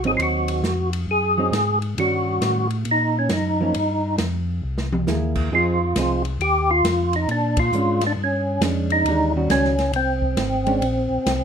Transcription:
0.04 G#1 F#3 C4 D#4 G#4, ride
0.17 D#2 F4, ride
0.23 F#4
0.48 ride
0.62 F2, snare, hi-hat pedal
0.93 ride
1.07 F#2 G#4
1.38 F#3 C4 D#4
1.52 G#2, snare, hi-hat pedal, ride
1.82 ride
1.97 G2 D#3 G3 C#4 F#4, ride
2.42 A2, snare, hi-hat pedal, ride
2.70 ride
2.85 A#2, ride
2.91 D#4
3.19 C#4
3.29 F#2 D#4, snare, hi-hat pedal, ride
3.61 F3 A#3 C#4
3.74 G2, ride
4.18 F2, snare, hi-hat pedal, ride
4.63 C2
4.78 snare
4.92 mid tom
5.07 D#2 A#3 E4 G#4, snare, hi-hat pedal
5.35 kick, crash
5.51 F2 F3 C4 D#4 F4 G#4
5.95 C2 F3 C4 D#4 G#4, snare, hi-hat pedal, ride
6.25 ride
6.39 D#2 G4, ride
6.71 F4
6.83 F2, snare, hi-hat pedal, ride
7.13 D#4, ride
7.28 A#2 D4, ride
7.57 F4, kick, ride
7.73 G#2 G#3 C#4 D4, hi-hat pedal
8.01 snare, ride
8.07 D4
8.17 G2
8.24 C#4
8.61 F2 G#3 C#4 D4, snare, hi-hat pedal, ride
8.90 D#4, ride
9.05 D#2 E3 G#3 D4, ride
9.09 G4
9.36 D#3 G3 C#4 F#4
9.49 C#2 C#4, snare, hi-hat pedal, ride
9.65 snare
9.79 snare, ride
9.92 C2 C4, ride
10.22 kick
10.37 G#1, snare, hi-hat pedal, ride
10.66 G#3 C#4 D4, ride
10.81 A#1, ride
11.10 A#1
11.26 C2, snare, hi-hat pedal, ride

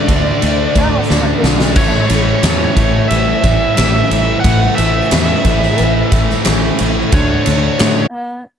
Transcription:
Already playing: D3 A3 D4 D5
0.08 D2 D3 A3 D4, kick, ride
0.41 D2 D3 A3 D4, ride
0.75 D2 D3 A3 D4, kick, ride
1.09 D2 D3 A3 D4, snare
1.42 B1 D3 A3 D4, snare
1.60 snare
1.76 A1 A2 E3 A3 C#5, kick, crash
2.10 A1 A2 E3 A3, ride
2.43 E2 A2 E3 A3, snare, ride
2.76 A1 A2 E3 A3, kick, ride
3.08 A1 A2 E3 A3 E5, ride
3.44 A1 A2 E3 A3, kick, ride
3.75 A1 A2 E3 A3 E5, snare, ride
4.11 A1 A2 E3 A3, ride
4.40 F#5
4.44 A1 A2 E3 A3, kick, ride
4.75 A1 A2 E3 A3 E5, ride
5.10 E2 A2 E3 A3, snare, ride
5.45 A1 A2 E3 A3, kick, ride
5.63 snare
5.78 A1 A2 E3 A3, ride
6.12 A1 A2 E3 A3, kick, ride
6.30 snare
6.45 A1 A2 E3 A3, snare, ride
6.79 A1 A2 E3 A3, ride
7.12 D2 D3 A3 D4 C#5, kick, ride
7.46 D2 D3 A3 D4, ride
7.79 A2 D3 A3 D4, snare, ride

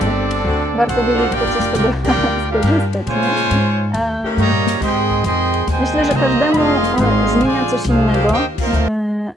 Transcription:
Already playing: D#3 G3 A3 C4 D4 G4 A4 D5
0.01 G1, hi-hat pedal, ride
0.31 ride
0.44 D2 D3 A3 C4 F#4, kick
0.86 B1 A3 C4 D4 F#4 A4 C5 F#5, kick, hi-hat pedal, ride
1.15 F3 A#3 D4 F4
1.30 A#1 A#3 D4 F4 G4 A#4 D5 G5, kick, ride
1.45 G1, snare
1.59 F1, snare
1.74 C2 A#3 D4 F4 G4 A#4 D5 G5, kick, snare, hi-hat pedal, ride
2.03 F3 A#3 D4 F4 G4 A#4 D5 G5, kick, crash
2.17 D2
2.49 A#3 D4 F4 G4 A#4 F5
2.62 G2 F3 A#3 D4 G4, kick, hi-hat pedal, ride
2.93 ride
3.06 A#2 C#3 F3 G#3 F4 C5 C#5 G#5, kick, ride
3.22 snare
3.36 snare
3.50 G#2, kick, hi-hat pedal, ride
3.94 D#2, kick, ride
4.23 D#3 A#3 C#4 G4, muted upright bass stroke
4.37 G2 C#3 G3 A#3 G4 C#5 D#5 A#5, hi-hat pedal
4.52 mid tom
4.67 snare
4.80 G#2 D#3 G#3 C4 G4 G#4 D#5 G5 C6, kick, snare, crash
5.10 kick
5.24 F2 D#3 G#3 C4 G#4 D#5 G5 C6, hi-hat pedal, ride
5.54 ride
5.67 D#2 C3 D#3 G#3, kick, snare, ride
5.71 D#4 C5 G5 G#5
5.97 D#3 G#3 C4 D4, kick
6.11 C2 A#3 G4 C5 D#5 A#5, hi-hat pedal, ride
6.40 muted upright bass stroke
6.51 F1 G#3 B5, kick, ride
6.55 D#3 G#3 C4 F4 G#4 D#5 F5 C6
6.83 snare
6.95 G#1 B5, kick, hi-hat pedal, ride
6.99 D#3 G#3 C4 G#4 D#5 F5 C6
7.27 snare
7.41 A#1 D3 F3 G#3 F4 C5 D5 G#5, kick, ride
7.84 C2 G#3 D4 F4, kick, hi-hat pedal, ride
7.89 D4 G#4 C5 F5
8.13 D#3 A#3 C4 G4, ride
8.29 D#2 A#3 C4 D#4 G4 A#4 C5 G5, ride
8.58 A#3 C4 D#4 F4 A#4 C5 F5, kick, crash
8.72 D2, hi-hat pedal

